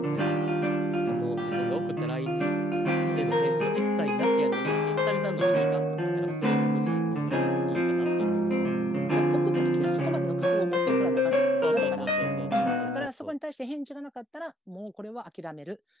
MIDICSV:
0, 0, Header, 1, 2, 480
1, 0, Start_track
1, 0, Key_signature, -3, "major"
1, 0, Tempo, 445434
1, 181, Time_signature, 4, 2, 24, 8
1, 4032, Key_signature, -4, "major"
1, 14080, End_track
2, 0, Start_track
2, 0, Title_t, "Hollow-body jazz guitar"
2, 0, Program_c, 0, 26
2, 0, Note_on_c, 0, 46, 67
2, 0, Note_on_c, 0, 53, 64
2, 0, Note_on_c, 0, 62, 49
2, 0, Note_on_c, 0, 70, 48
2, 39, Note_on_c, 0, 50, 65
2, 171, Note_off_c, 0, 46, 0
2, 184, Note_off_c, 0, 50, 0
2, 188, Note_on_c, 0, 51, 72
2, 190, Note_off_c, 0, 53, 0
2, 194, Note_on_c, 0, 55, 65
2, 201, Note_off_c, 0, 62, 0
2, 205, Note_on_c, 0, 62, 57
2, 214, Note_off_c, 0, 70, 0
2, 214, Note_on_c, 0, 65, 58
2, 218, Note_on_c, 0, 67, 62
2, 509, Note_off_c, 0, 65, 0
2, 514, Note_on_c, 0, 65, 54
2, 662, Note_off_c, 0, 62, 0
2, 666, Note_off_c, 0, 55, 0
2, 670, Note_on_c, 0, 55, 68
2, 679, Note_on_c, 0, 62, 62
2, 1004, Note_off_c, 0, 65, 0
2, 1008, Note_on_c, 0, 65, 58
2, 1155, Note_on_c, 0, 46, 70
2, 1469, Note_off_c, 0, 67, 0
2, 1481, Note_on_c, 0, 67, 52
2, 1619, Note_off_c, 0, 55, 0
2, 1632, Note_on_c, 0, 55, 57
2, 1638, Note_off_c, 0, 65, 0
2, 1642, Note_on_c, 0, 65, 55
2, 2092, Note_off_c, 0, 51, 0
2, 2092, Note_off_c, 0, 55, 0
2, 2094, Note_off_c, 0, 46, 0
2, 2094, Note_off_c, 0, 62, 0
2, 2123, Note_on_c, 0, 51, 67
2, 2155, Note_off_c, 0, 65, 0
2, 2439, Note_on_c, 0, 65, 54
2, 2591, Note_on_c, 0, 55, 68
2, 2596, Note_on_c, 0, 62, 67
2, 2915, Note_off_c, 0, 65, 0
2, 2928, Note_on_c, 0, 65, 55
2, 3052, Note_off_c, 0, 55, 0
2, 3055, Note_off_c, 0, 62, 0
2, 3059, Note_off_c, 0, 51, 0
2, 3060, Note_off_c, 0, 65, 0
2, 3073, Note_on_c, 0, 51, 69
2, 3079, Note_off_c, 0, 67, 0
2, 3080, Note_on_c, 0, 55, 61
2, 3089, Note_on_c, 0, 60, 57
2, 3094, Note_on_c, 0, 65, 64
2, 3106, Note_on_c, 0, 67, 66
2, 3393, Note_off_c, 0, 65, 0
2, 3406, Note_on_c, 0, 65, 51
2, 3555, Note_off_c, 0, 55, 0
2, 3559, Note_on_c, 0, 53, 61
2, 3569, Note_off_c, 0, 67, 0
2, 3573, Note_on_c, 0, 70, 80
2, 3875, Note_off_c, 0, 53, 0
2, 3880, Note_on_c, 0, 55, 61
2, 3888, Note_off_c, 0, 65, 0
2, 3892, Note_on_c, 0, 68, 79
2, 4014, Note_off_c, 0, 51, 0
2, 4022, Note_off_c, 0, 60, 0
2, 4037, Note_off_c, 0, 55, 0
2, 4044, Note_off_c, 0, 70, 0
2, 4045, Note_on_c, 0, 56, 73
2, 4056, Note_on_c, 0, 60, 41
2, 4363, Note_off_c, 0, 68, 0
2, 4393, Note_on_c, 0, 68, 85
2, 4478, Note_off_c, 0, 68, 0
2, 4504, Note_off_c, 0, 60, 0
2, 4517, Note_on_c, 0, 60, 68
2, 4561, Note_on_c, 0, 70, 86
2, 4857, Note_off_c, 0, 70, 0
2, 4875, Note_on_c, 0, 67, 89
2, 5009, Note_on_c, 0, 51, 70
2, 5033, Note_on_c, 0, 68, 98
2, 5335, Note_off_c, 0, 67, 0
2, 5360, Note_on_c, 0, 72, 106
2, 5482, Note_off_c, 0, 56, 0
2, 5486, Note_on_c, 0, 55, 65
2, 5800, Note_off_c, 0, 55, 0
2, 5808, Note_on_c, 0, 53, 65
2, 5813, Note_off_c, 0, 68, 0
2, 5817, Note_off_c, 0, 72, 0
2, 5832, Note_on_c, 0, 73, 99
2, 5937, Note_off_c, 0, 60, 0
2, 5942, Note_off_c, 0, 51, 0
2, 5962, Note_off_c, 0, 53, 0
2, 5966, Note_on_c, 0, 51, 70
2, 5976, Note_on_c, 0, 58, 50
2, 5980, Note_on_c, 0, 61, 46
2, 5992, Note_on_c, 0, 66, 50
2, 6444, Note_off_c, 0, 58, 0
2, 6448, Note_on_c, 0, 53, 65
2, 6754, Note_off_c, 0, 51, 0
2, 6760, Note_off_c, 0, 53, 0
2, 6767, Note_on_c, 0, 51, 55
2, 6908, Note_off_c, 0, 61, 0
2, 6913, Note_off_c, 0, 66, 0
2, 6916, Note_off_c, 0, 51, 0
2, 6921, Note_on_c, 0, 50, 78
2, 6928, Note_on_c, 0, 57, 60
2, 6933, Note_off_c, 0, 73, 0
2, 6933, Note_on_c, 0, 60, 64
2, 6941, Note_on_c, 0, 66, 65
2, 6949, Note_on_c, 0, 71, 70
2, 7392, Note_off_c, 0, 50, 0
2, 7397, Note_on_c, 0, 52, 69
2, 7708, Note_off_c, 0, 52, 0
2, 7712, Note_on_c, 0, 50, 69
2, 7860, Note_off_c, 0, 57, 0
2, 7867, Note_off_c, 0, 66, 0
2, 7868, Note_off_c, 0, 50, 0
2, 7871, Note_off_c, 0, 71, 0
2, 7872, Note_on_c, 0, 49, 81
2, 7878, Note_on_c, 0, 53, 68
2, 7882, Note_off_c, 0, 60, 0
2, 7886, Note_on_c, 0, 60, 51
2, 7895, Note_on_c, 0, 63, 60
2, 7902, Note_on_c, 0, 68, 67
2, 8341, Note_off_c, 0, 60, 0
2, 8348, Note_off_c, 0, 53, 0
2, 8352, Note_off_c, 0, 49, 0
2, 8352, Note_on_c, 0, 53, 82
2, 8359, Note_on_c, 0, 60, 57
2, 8669, Note_off_c, 0, 63, 0
2, 8682, Note_on_c, 0, 63, 56
2, 8832, Note_on_c, 0, 44, 67
2, 9151, Note_off_c, 0, 60, 0
2, 9167, Note_on_c, 0, 60, 59
2, 9322, Note_on_c, 0, 48, 65
2, 9635, Note_off_c, 0, 48, 0
2, 9639, Note_on_c, 0, 49, 67
2, 9771, Note_off_c, 0, 44, 0
2, 9776, Note_off_c, 0, 63, 0
2, 9779, Note_off_c, 0, 60, 0
2, 9785, Note_off_c, 0, 68, 0
2, 9790, Note_off_c, 0, 53, 0
2, 9795, Note_off_c, 0, 49, 0
2, 9799, Note_on_c, 0, 50, 78
2, 9804, Note_on_c, 0, 53, 57
2, 9809, Note_on_c, 0, 60, 61
2, 9816, Note_on_c, 0, 65, 62
2, 9822, Note_on_c, 0, 68, 59
2, 10271, Note_off_c, 0, 53, 0
2, 10275, Note_off_c, 0, 60, 0
2, 10281, Note_on_c, 0, 53, 70
2, 10292, Note_on_c, 0, 60, 56
2, 10590, Note_off_c, 0, 65, 0
2, 10603, Note_on_c, 0, 65, 57
2, 10733, Note_off_c, 0, 50, 0
2, 10736, Note_off_c, 0, 65, 0
2, 10738, Note_off_c, 0, 60, 0
2, 10745, Note_off_c, 0, 68, 0
2, 10756, Note_off_c, 0, 53, 0
2, 10758, Note_on_c, 0, 49, 73
2, 10767, Note_on_c, 0, 53, 51
2, 10772, Note_on_c, 0, 61, 49
2, 10783, Note_on_c, 0, 67, 43
2, 11221, Note_off_c, 0, 53, 0
2, 11232, Note_off_c, 0, 49, 0
2, 11233, Note_on_c, 0, 53, 64
2, 11242, Note_on_c, 0, 73, 78
2, 11411, Note_off_c, 0, 73, 0
2, 11563, Note_on_c, 0, 72, 93
2, 11700, Note_off_c, 0, 61, 0
2, 11702, Note_off_c, 0, 67, 0
2, 11710, Note_off_c, 0, 53, 0
2, 11715, Note_on_c, 0, 48, 70
2, 11724, Note_on_c, 0, 60, 48
2, 11728, Note_on_c, 0, 67, 45
2, 11736, Note_on_c, 0, 70, 49
2, 12023, Note_off_c, 0, 72, 0
2, 12032, Note_off_c, 0, 70, 0
2, 12036, Note_on_c, 0, 72, 98
2, 12178, Note_off_c, 0, 60, 0
2, 12191, Note_on_c, 0, 60, 70
2, 12206, Note_on_c, 0, 73, 87
2, 12510, Note_off_c, 0, 72, 0
2, 12515, Note_off_c, 0, 73, 0
2, 12524, Note_on_c, 0, 70, 82
2, 12670, Note_off_c, 0, 48, 0
2, 12675, Note_off_c, 0, 70, 0
2, 12677, Note_on_c, 0, 43, 63
2, 12683, Note_on_c, 0, 72, 97
2, 12856, Note_off_c, 0, 72, 0
2, 13010, Note_on_c, 0, 75, 105
2, 13158, Note_on_c, 0, 49, 63
2, 13471, Note_off_c, 0, 49, 0
2, 13477, Note_off_c, 0, 75, 0
2, 13479, Note_on_c, 0, 48, 66
2, 13492, Note_on_c, 0, 77, 99
2, 13608, Note_off_c, 0, 60, 0
2, 13617, Note_off_c, 0, 67, 0
2, 13631, Note_off_c, 0, 43, 0
2, 13632, Note_off_c, 0, 48, 0
2, 13639, Note_on_c, 0, 47, 66
2, 13647, Note_on_c, 0, 59, 50
2, 13658, Note_on_c, 0, 63, 43
2, 13658, Note_on_c, 0, 66, 47
2, 14080, Note_off_c, 0, 47, 0
2, 14080, Note_off_c, 0, 59, 0
2, 14080, Note_off_c, 0, 63, 0
2, 14080, Note_off_c, 0, 66, 0
2, 14080, Note_off_c, 0, 77, 0
2, 14080, End_track
0, 0, End_of_file